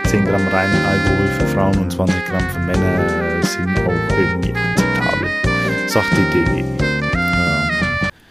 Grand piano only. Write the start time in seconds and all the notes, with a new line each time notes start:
0.04 G3 C4 D4 A#4
0.24 G3 C4 D4 A#4
0.71 F3 C#4 D#4 G4
1.05 F3 C#4 D#4 G4
1.38 F3 C4 D4 A#4
2.73 G3 A#3 F4 A4
2.94 G3 A#3 F4 G4
3.74 G3 A#3 F4 A#4
4.08 G#3 C4 G4 A#4
4.75 G#3 C#4 D#4 B4
5.43 G3 C4 D4 A#4
5.64 G3 C4 C#4 A#4
5.72 D4
6.11 F3 C#4 D#4 G4
6.44 F3 C#4 D#4 G4
6.78 C4 D4 F#4 A#4